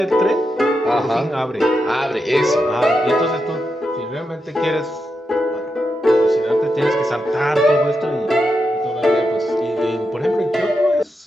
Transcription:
Already playing: ukulele C#4 F#4
0.10 ukulele D#4 F#4 A4 B4
0.56 resonator guitar played with a steel bar C#4 A4, ukulele D#4 F#4 B4
0.84 ukulele D#4 F#4 A4 B4
1.60 ukulele D#4 F#4 A4 B4, resonator guitar played with a steel bar D#4 B4
2.33 ukulele D#4 F#4 A4 B4, resonator guitar played with a steel bar F#4
2.37 resonator guitar played with a steel bar D#5
2.80 ukulele D#4 F#4 B4, resonator guitar played with a steel bar A4 F#5
3.06 ukulele E4 G#4 B4, resonator guitar played with a steel bar G#4 E5
3.54 ukulele E4 B4
3.82 ukulele E4 G#4 B4
4.47 resonator guitar played with a steel bar D#5
4.55 ukulele E4 G#4 B4
5.29 ukulele D#4 E4 G#4 B4
5.75 ukulele D#4 E4 B4
6.03 ukulele E4 F#4 A4 C#5, resonator guitar played with a steel bar E4
6.09 resonator guitar played with a steel bar B4
6.50 ukulele E4 F#4 A4
6.78 ukulele E4 F#4 A4 C#5, resonator guitar played with a steel bar E4 C#5
7.25 ukulele E4 F#4 A4
7.55 resonator guitar played with a steel bar A4 E5
8.01 ukulele E4 F#4 A4
8.28 ukulele E4 F#4 A4 C#5, resonator guitar played with a steel bar A4 F#5
9.02 ukulele E4 F4 A4 D5, resonator guitar played with a steel bar A4 E5
9.48 ukulele E4 F4 A4
9.77 ukulele E4 F4 A4 D5
10.23 ukulele F4 A4
10.54 resonator guitar played with a steel bar F4 D5
10.99 ukulele A4

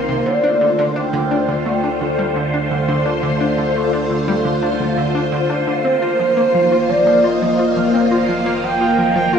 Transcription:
Already playing: sub bass C2, string machine D#3 A#3 F4 C5, analog synth lead A#4
0.09 synth arpeggio sound C3
0.26 sub bass D2, synth arpeggio sound D3, string machine D3 A3 F4 C5, analog synth lead D5
0.43 synth arpeggio sound D4
0.61 synth arpeggio sound D3
0.79 synth arpeggio sound D3
0.96 synth arpeggio sound D4, analog synth lead G5
1.13 synth arpeggio sound D3
1.31 synth arpeggio sound D4
1.49 synth arpeggio sound D3
1.65 synth arpeggio sound A3, analog synth lead G5
1.84 synth arpeggio sound D4
2.01 synth arpeggio sound D3, analog synth lead F5
2.18 synth arpeggio sound G3, analog synth lead F5
2.35 synth arpeggio sound D3, analog synth lead F5
2.54 synth arpeggio sound D4
2.71 synth arpeggio sound D3
2.88 synth arpeggio sound D3
3.05 synth arpeggio sound D4, analog synth lead A4
3.23 synth arpeggio sound D3
3.40 synth arpeggio sound D4
3.58 synth arpeggio sound D3
3.75 synth arpeggio sound A3
3.93 synth arpeggio sound D4
4.10 synth arpeggio sound D3
4.28 synth arpeggio sound G3
4.45 synth arpeggio sound D3
4.63 synth arpeggio sound D4
4.80 synth arpeggio sound D3
4.97 synth arpeggio sound D3
5.15 synth arpeggio sound D4
5.32 synth arpeggio sound D3
5.50 synth arpeggio sound D4
5.67 synth arpeggio sound D3
5.84 sub bass F1, string machine D#3 A#3, synth arpeggio sound C4, analog synth lead C5
6.02 synth arpeggio sound F4
6.19 synth arpeggio sound F3
6.37 synth arpeggio sound A#3
6.54 synth arpeggio sound F3
6.72 synth arpeggio sound F4
6.89 synth arpeggio sound F3, analog synth lead D5
7.07 synth arpeggio sound F3
7.24 synth arpeggio sound F4, analog synth lead D#5
7.42 synth arpeggio sound F3
7.59 synth arpeggio sound F4
7.77 synth arpeggio sound F3
7.94 synth arpeggio sound C4
8.11 synth arpeggio sound F4
8.29 synth arpeggio sound F3, analog synth lead F5
8.46 synth arpeggio sound A#3
8.64 synth arpeggio sound F3, string machine A#4, analog synth lead G5
8.81 synth arpeggio sound F4
8.98 synth arpeggio sound F3
9.16 synth arpeggio sound F3, analog synth lead G5
9.33 synth arpeggio sound F4, analog synth lead F5

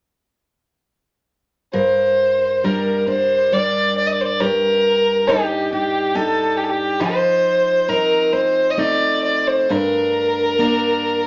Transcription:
1.73 steel-string acoustic guitar G2 A#4, fiddle C5
2.64 steel-string acoustic guitar G3 D4 A#4, fiddle A#4
3.07 steel-string acoustic guitar D4, fiddle C5
3.52 steel-string acoustic guitar G3 D4 A#4, fiddle D5
3.97 fiddle D5
4.07 fiddle D#5
4.12 fiddle D5
4.21 fiddle C5
4.25 fiddle D5
4.40 steel-string acoustic guitar G2 G4, fiddle A#4
5.28 steel-string acoustic guitar D4 D#4 G4, fiddle G4
5.72 steel-string acoustic guitar D4, fiddle G4
6.15 steel-string acoustic guitar D4 D#4 G4, fiddle A4
6.57 fiddle G4
6.64 fiddle A4
6.69 fiddle G4
7.00 steel-string acoustic guitar F3 D#4, fiddle C5
7.88 steel-string acoustic guitar C4 D#4, fiddle A#4
8.33 steel-string acoustic guitar C4, fiddle C5
8.71 fiddle D#5
8.77 steel-string acoustic guitar A3 C4 D#4, fiddle D5
9.24 fiddle D5
9.47 fiddle C5
9.69 steel-string acoustic guitar G2 D4, fiddle A#4
10.59 steel-string acoustic guitar A#3 D4

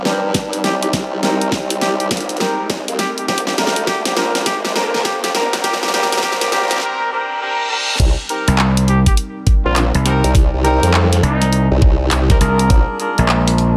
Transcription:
Already playing: ambient pad G3 C4 D#4 A#4, riser
0.05 wobble bass G2, horn section C4 D#4 G4 A#4, snare
0.34 kick, snare, closed hi-hat
0.53 closed hi-hat
0.63 wobble bass C2, trumpet G4, snare, closed hi-hat
0.82 trumpet G4, closed hi-hat
0.93 kick, snare, closed hi-hat
1.23 wobble bass C2, horn section C4 D#4 G4 A#4, snare, closed hi-hat
1.41 closed hi-hat
1.52 kick, snare
1.70 closed hi-hat
1.81 trumpet G4, snare, closed hi-hat
2.00 trumpet G4, closed hi-hat
2.11 wobble bass A#1, kick, snare, closed hi-hat
2.17 closed hi-hat
2.21 closed hi-hat
2.29 closed hi-hat
2.37 horn section C4 D#4 G4 A#4, snare, closed hi-hat
2.70 wobble bass C2, kick, snare, closed hi-hat
2.88 wobble bass D#2, closed hi-hat
2.99 trumpet G4, snare, closed hi-hat
3.18 trumpet G4, closed hi-hat
3.28 wobble bass A#1, ambient pad G#3 D4 F4, trumpet G4, kick, snare
3.38 closed hi-hat
3.47 trumpet G4, snare
3.58 wobble bass D2, horn section C4 D4 G4 A#4, snare, closed hi-hat
3.67 snare
3.76 closed hi-hat
3.87 trumpet G4, kick, snare
4.05 wobble bass A#1, trumpet G4, snare, closed hi-hat
4.17 horn section C4 D4 G4 A#4, snare, closed hi-hat
4.35 wobble bass A#1, snare, closed hi-hat
4.46 wobble bass G#1, trumpet G4, kick, snare, closed hi-hat
4.65 trumpet G4, snare
4.75 wobble bass F2, horn section C4 D4 G4 A#4, snare
4.94 snare
5.05 trumpet G4, kick, snare, closed hi-hat
5.24 trumpet G4, snare, closed hi-hat
5.34 wobble bass A#1, horn section C4 D4 G4 A#4, snare, closed hi-hat
5.53 snare, closed hi-hat
5.63 horn section C4 D4 G4 A#4, trumpet G4, kick, snare, closed hi-hat
5.73 snare
5.83 trumpet G4, snare
5.88 snare
5.93 wobble bass A#1, horn section C4 D4 G4 A#4, trumpet G4, snare, closed hi-hat
6.03 snare
6.12 trumpet G4, snare, closed hi-hat
6.18 snare
6.22 horn section C4 D4 G4 A#4, trumpet G4, kick, snare
6.32 snare
6.41 trumpet G4, snare, closed hi-hat
6.52 horn section C4 D4 G4 A#4, trumpet G4, snare, closed hi-hat
6.62 snare
6.68 snare
6.71 trumpet G4, snare, closed hi-hat
6.73 snare
6.76 snare
6.78 snare
6.80 horn section C4 D4 G4 A#4, snare, reverse cymbal
7.11 horn section C4 D4 G4 A#4
7.41 horn section C4 D4 G4 A#4
7.70 horn section C4 D4 G4 A#4
8.00 wobble bass C2, ambient pad G3 C4 D#4 A#4, kick, closed hi-hat, crash
8.29 horn section C4 D#4 G4 A#4, closed hi-hat
8.48 slap bass C2, closed hi-hat
8.59 clap
8.77 closed hi-hat
8.88 trumpet G4, closed hi-hat
9.06 trumpet G4, kick, closed hi-hat
9.17 closed hi-hat
9.47 kick, closed hi-hat
9.65 wobble bass A#1, trumpet F4
9.76 clap, closed hi-hat
9.95 slap bass C2, closed hi-hat
10.05 horn section C4 D#4 G4 A#4, snare, closed hi-hat
10.24 wobble bass C2, closed hi-hat
10.35 kick, closed hi-hat
10.54 wobble bass C2
10.64 horn section C4 D#4 G4 A#4, closed hi-hat
10.83 wobble bass F2, closed hi-hat
10.94 clap
11.13 snare, closed hi-hat
11.23 slap bass C2, trumpet D#4, closed hi-hat
11.42 snare, closed hi-hat
11.53 closed hi-hat
11.71 wobble bass C2
11.82 kick
12.11 wobble bass C2, clap, closed hi-hat
12.30 horn section C4 D#4 G4 A#4, kick, snare, closed hi-hat
12.40 slap bass C2, horn section D4 F4 G#4 A#4, closed hi-hat
12.59 closed hi-hat
12.70 wobble bass A#1, ambient pad G#3 D4 F4, kick, closed hi-hat
12.99 horn section D4 F4 G#4 A#4, closed hi-hat
13.18 slap bass A#1, closed hi-hat
13.29 clap
13.48 closed hi-hat
13.58 closed hi-hat

